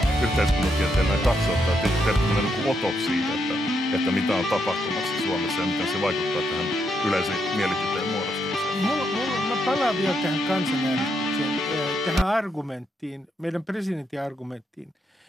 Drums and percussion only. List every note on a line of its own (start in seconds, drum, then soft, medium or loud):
0.03 kick loud
0.03 open hi-hat medium
0.33 snare soft
0.49 kick medium
0.63 snare loud
0.63 open hi-hat medium
0.94 kick medium
1.24 kick loud
1.24 open hi-hat medium
1.85 snare loud
1.85 open hi-hat medium
2.16 kick medium
12.17 kick loud
12.17 crash loud